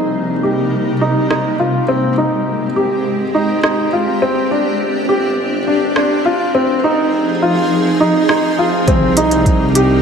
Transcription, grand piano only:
0.00 0.33 D#4 medium
0.43 0.91 G4 medium
1.01 1.25 D#4 medium
1.30 1.54 D#4 medium
1.59 1.83 F4 medium
1.88 2.12 C4 medium
2.18 2.66 D#4 medium
2.76 3.24 G4 medium
3.35 3.58 D#4 medium
3.63 3.87 D#4 medium
3.93 4.17 F4 medium
4.22 4.46 C4 medium
4.51 4.99 D4 medium
5.09 5.57 G4 medium
5.67 5.91 D4 medium
5.97 6.20 D4 medium
6.26 6.49 F4 medium
6.55 6.79 C4 medium
6.84 7.32 D#4 medium
7.42 7.90 F4 medium
8.00 8.24 D#4 medium
8.29 8.53 D#4 medium
8.59 8.83 F4 medium
8.88 9.12 C4 medium
9.17 9.65 D#4 medium
9.75 10.01 G4 medium

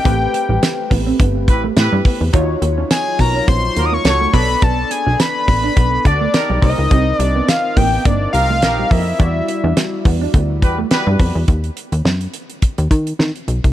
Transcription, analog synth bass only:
0.05 0.28 A1 loud
0.49 0.59 A1 loud
0.91 1.13 A1 medium
1.20 1.49 G1 loud
1.48 1.70 A1 medium
1.77 1.89 A2 loud
1.93 2.02 G2 loud
2.21 2.31 E2 medium
2.34 2.56 D#2 loud
2.62 2.84 D#2 loud
3.19 3.42 B1 loud
3.48 3.70 A#1 loud
3.77 3.99 D#2 medium
4.05 4.27 C#2 loud
4.34 4.56 B1 medium
4.62 4.85 B1 loud
5.07 5.17 B1 medium
5.48 5.70 A1 medium
5.77 5.99 B1 loud
6.05 6.27 D2 loud
6.50 6.60 B1 loud
6.62 6.75 C2 loud
6.78 6.88 C#2 loud
6.91 7.13 C2 loud
7.19 7.42 C2 loud
7.77 7.99 A1 loud
8.05 8.28 G1 loud
8.34 8.64 C2 medium
8.62 8.85 A#1 loud
8.91 9.13 F2 loud
9.20 9.42 E2 loud
9.64 9.74 E2 loud
10.05 10.28 E2 medium
10.34 10.64 D2 loud
10.62 10.85 E2 medium
11.07 11.17 G2 loud
11.20 11.32 F2 medium
11.35 11.45 E2 medium
11.48 11.70 D#2 loud
11.92 12.02 D#2 medium
12.05 12.27 F#2 medium
12.78 12.88 D#2 loud
12.91 13.13 D#3 medium
13.19 13.32 D#3 medium
13.48 13.60 B1 medium
13.64 13.72 C2 medium

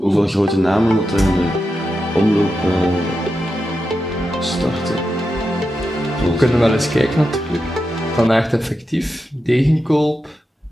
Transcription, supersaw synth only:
0.48 3.87 E2 medium
0.48 2.17 E3 medium
0.48 2.17 G3 medium
0.48 2.17 B3 medium
2.19 3.89 E3 medium
2.19 3.89 A3 medium
2.19 3.89 C4 medium
3.91 5.60 F2 medium
3.91 5.60 F3 medium
3.91 7.30 A3 medium
3.91 5.60 C4 medium
5.62 7.32 D2 medium
5.62 7.32 D3 medium
5.62 7.32 F4 medium
7.34 8.27 E2 medium
7.34 8.27 E3 medium
7.34 8.27 B3 medium
7.34 8.27 G4 medium

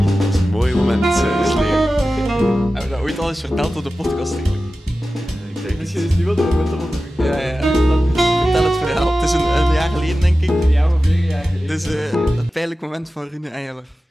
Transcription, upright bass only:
0.00 0.32 G2 loud
0.34 0.74 F2 medium
0.75 1.15 D#2 medium
1.16 1.56 D2 medium
1.56 1.96 G1 medium
1.97 2.37 G#1 medium
2.40 2.79 A#1 medium
2.80 3.06 C2 medium
3.08 muted upright bass stroke soft
3.22 3.61 D2 medium
3.62 4.02 F2 medium
4.04 4.44 D#2 medium
4.45 4.71 G2 medium
4.73 muted upright bass stroke soft
4.87 5.26 A#2 medium
5.28 5.68 G#2 medium
5.69 6.09 G2 medium
6.10 6.50 F2 medium
6.51 6.91 D#2 medium
6.93 7.32 D2 medium
7.33 7.73 C#2 medium
7.75 8.14 C2 medium
8.16 8.56 A#1 medium
8.56 8.96 G#1 medium
8.98 9.38 A#1 medium
9.39 9.79 C2 medium
9.80 10.20 C#2 medium
10.21 10.61 D#2 medium
10.62 11.02 C#2 medium
11.04 11.44 F2 medium
11.45 11.85 F#2 medium
11.86 12.26 G#2 medium
12.27 12.49 A#2 medium

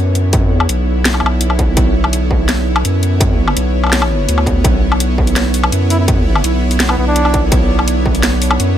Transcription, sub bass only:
0.00 0.47 F#2 loud
0.47 0.68 F2 loud
0.69 1.22 B1 medium
1.23 1.76 B1 medium
1.77 2.83 B1 medium
2.85 3.55 F#2 loud
3.57 4.27 B1 medium
4.28 4.63 D2 loud
4.64 5.71 B1 loud
5.72 6.43 F#2 loud
6.44 6.96 B1 loud
6.98 7.50 B1 loud
7.52 8.58 B1 loud
8.60 8.77 F#2 loud

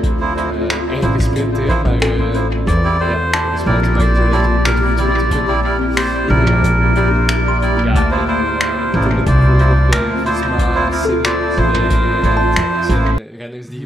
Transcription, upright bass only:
0.00 0.99 D2 medium
1.03 1.65 A1 medium
1.85 2.64 A1 medium
2.67 3.63 E2 loud
3.66 6.27 A#1 medium
6.30 7.95 A#1 medium
7.95 8.90 D2 loud
8.94 9.23 A1 medium
9.26 9.89 C2 loud
9.93 11.54 D2 medium
11.57 12.20 A1 medium
12.23 12.56 A1 medium
12.56 12.85 F2 medium
12.89 13.18 A1 medium

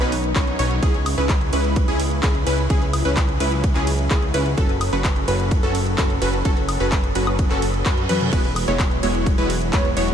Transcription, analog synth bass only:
0.00 0.33 B1 medium
0.59 0.80 B1 medium
1.18 1.51 C#2 loud
1.53 1.86 C#2 loud
1.88 2.21 C#2 loud
2.23 2.44 C#2 loud
2.47 2.68 C#2 medium
2.70 3.03 C#2 loud
3.05 3.38 C#2 loud
3.40 3.73 C#2 loud
3.75 4.08 C#2 loud
4.34 4.55 C#2 medium
4.58 4.90 F#1 loud
4.93 5.26 F#1 loud
5.28 5.61 F#1 loud
5.63 5.96 F#1 loud
6.22 6.43 F#1 medium
6.80 7.13 F#1 loud
7.15 7.48 F#1 loud
7.51 7.83 F#1 medium
7.86 8.07 F#2 loud
8.09 8.30 F#2 medium
8.33 8.65 E1 medium
8.68 9.01 E1 loud
9.03 9.36 E1 loud
9.38 9.71 E1 loud
9.73 9.94 E1 loud
9.97 10.14 E1 medium

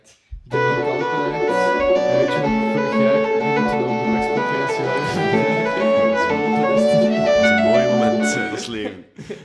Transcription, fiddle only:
0.52 0.82 B4 medium
0.84 1.02 A4 medium
1.01 1.32 B4 medium
1.32 1.49 A4 medium
1.48 1.81 B4 medium
1.80 1.96 C#5 medium
1.95 2.30 D5 medium
2.28 2.43 B4 medium
2.44 2.79 A4 medium
2.77 2.93 B4 medium
2.92 3.26 C#5 medium
3.24 3.40 A4 medium
3.40 3.58 A4 medium
3.56 3.68 B4 medium
3.68 3.74 B4 medium
3.72 3.87 A4 medium
3.88 4.38 A4 medium
4.37 4.70 B4 medium
4.69 4.84 A4 medium
4.84 5.15 B4 medium
5.17 5.35 G4 medium
5.33 5.67 A4 medium
5.66 5.82 B4 medium
5.80 6.13 C#5 medium
6.14 6.31 B4 medium
6.30 6.64 A4 medium
6.63 6.79 C#5 medium
6.77 7.10 D5 medium
7.11 7.28 E5 medium
7.26 7.45 D5 medium
7.43 7.59 F#5 medium
7.58 7.76 E5 medium
7.74 8.21 D5 medium
8.21 8.37 F#5 medium

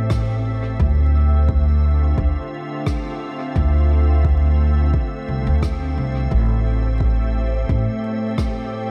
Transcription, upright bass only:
0.00 0.77 A1 medium
0.80 2.15 D2 medium
2.18 2.34 D2 medium
3.56 4.91 D2 medium
5.28 5.44 C2 medium
5.47 5.94 D2 medium
5.97 6.28 C2 medium
6.32 7.66 A1 medium
7.69 7.85 A1 medium

